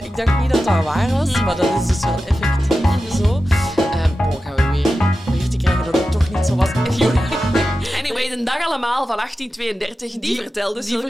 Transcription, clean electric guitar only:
0.14 muted clean electric guitar stroke medium
0.28 0.43 A#3 medium
0.28 0.41 E4 medium
0.28 0.41 G#4 medium
0.28 0.40 C#5 medium
0.41 muted clean electric guitar stroke medium
0.53 muted clean electric guitar stroke soft
0.67 0.79 A#3 medium
0.67 0.79 E4 medium
0.67 0.80 G#4 medium
0.67 0.80 D#5 medium
0.80 muted clean electric guitar stroke soft
0.95 muted clean electric guitar stroke medium
1.35 1.50 A#3 medium
1.35 1.50 E4 loud
1.35 1.51 G#4 medium
1.35 1.51 D#5 medium
1.61 1.77 A#3 medium
1.61 1.77 E4 medium
1.61 1.77 G#4 loud
1.61 1.77 C#5 medium
1.90 muted clean electric guitar stroke soft
2.03 2.15 A#3 medium
2.03 2.14 E4 medium
2.03 2.14 G#4 medium
2.03 2.14 C#5 medium
2.31 muted clean electric guitar stroke soft
2.43 2.58 A#3 medium
2.43 2.56 E4 loud
2.43 2.56 G#4 medium
2.43 2.55 C#5 loud
2.56 muted clean electric guitar stroke soft
2.70 muted clean electric guitar stroke soft
2.84 2.96 A#3 medium
2.84 2.96 E4 medium
2.84 2.97 G#4 medium
2.84 2.97 C#5 medium
2.98 muted clean electric guitar stroke soft
3.11 muted clean electric guitar stroke soft
3.52 3.67 A#3 medium
3.52 3.67 E4 medium
3.52 3.67 G#4 loud
3.52 3.67 C#5 loud
3.77 3.93 A#3 medium
3.77 3.93 E4 medium
3.77 3.93 G#4 medium
3.77 3.93 C#5 loud
4.04 muted clean electric guitar stroke medium
4.20 4.30 A#3 medium
4.20 4.30 E4 soft
4.20 4.30 G#4 medium
4.20 4.30 D#5 medium
4.46 muted clean electric guitar stroke soft
4.58 4.74 A#3 medium
4.58 4.72 E4 loud
4.58 4.72 G#4 medium
4.58 4.71 C#5 medium
4.73 muted clean electric guitar stroke soft
4.86 muted clean electric guitar stroke soft
5.00 5.12 A#3 medium
5.00 5.13 E4 medium
5.00 5.13 G#4 medium
5.00 5.14 D#5 medium
5.13 muted clean electric guitar stroke soft
5.28 muted clean electric guitar stroke medium
5.67 5.82 A3 medium
5.67 5.82 D#4 medium
5.67 5.82 F#4 medium
5.67 5.82 D#5 loud
5.93 6.08 A3 medium
5.93 6.09 D#4 medium
5.93 6.09 F#4 medium
5.93 6.09 C#5 loud
6.20 muted clean electric guitar stroke soft
6.34 6.46 A3 soft
6.34 6.46 D#4 medium
6.34 6.46 F#4 medium
6.34 6.45 C#5 medium
6.48 muted clean electric guitar stroke soft
6.62 6.73 A3 medium
6.62 6.74 D#4 medium
6.62 6.73 F#4 medium
6.62 6.74 C#5 loud
6.74 muted clean electric guitar stroke medium
6.89 muted clean electric guitar stroke medium
7.02 muted clean electric guitar stroke soft
7.17 7.26 A3 medium
7.17 7.27 D#4 medium
7.17 7.28 F#4 medium
7.17 7.28 C#5 medium
7.28 muted clean electric guitar stroke soft
7.42 muted clean electric guitar stroke medium
7.54 7.72 A#3 medium
7.54 7.72 E4 medium
7.54 7.73 G#4 loud
7.54 7.73 C#5 loud

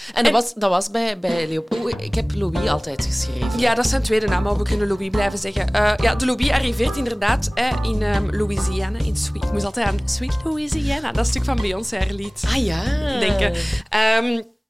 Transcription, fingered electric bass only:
2.14 2.52 D2 loud
2.57 2.76 D2 medium
3.00 3.57 C2 medium
3.85 4.05 A1 loud
4.28 4.48 B1 medium
4.51 4.69 B1 medium
5.57 5.95 C2 medium
6.00 6.19 C2 medium
6.43 7.00 B1 medium
7.29 7.48 G1 loud
7.72 7.91 A1 medium
7.94 8.12 G1 medium
8.15 8.52 D2 medium
8.58 8.96 C2 medium
9.01 9.38 D2 medium
9.43 9.62 D2 medium
9.87 10.44 C2 medium
10.72 10.92 A1 loud
11.15 11.35 B1 medium
11.38 11.56 B1 medium
12.44 12.82 C2 medium
12.87 13.06 C2 medium
13.30 13.81 B1 medium

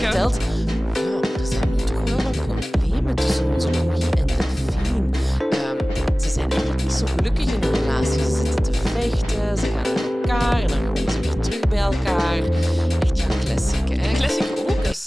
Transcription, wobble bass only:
0.00 0.10 A1 medium
0.13 0.93 A1 medium
1.51 1.61 A1 medium
1.63 2.17 A1 loud
2.18 2.32 A1 loud
2.34 2.44 D2 loud
2.46 2.60 A1 loud
2.74 3.15 C2 loud
3.17 3.55 C2 loud
3.57 4.11 E2 loud
4.13 4.54 C2 loud
4.57 5.38 C2 medium
5.96 6.06 C2 medium
6.35 6.61 C2 medium
6.63 7.17 C2 loud
7.19 7.60 A1 loud
7.63 8.00 A1 loud
8.02 8.56 D2 loud
8.58 8.99 A1 medium
9.01 9.82 A1 loud
10.41 10.50 A1 loud
10.52 11.06 A1 loud
11.07 11.21 A1 loud
11.24 11.33 D2 loud
11.36 11.49 A1 loud
11.63 12.04 C2 medium
12.07 12.44 C2 loud
12.46 13.00 E2 loud
13.02 13.43 C2 loud
13.46 14.27 C2 medium
14.85 14.92 C2 loud

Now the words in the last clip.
vertelt... Ja, er zijn nu toch wel wat problemen tussen onze Louis en Delphine. Ehm, ze zijn eigenlijk niet zo gelukkig in hun relatie. Ze zitten te vechten, ze gaan uit elkaar en dan komen ze weer terug bij elkaar. Echt, ja, classic. Hè? Classic roddeltjes.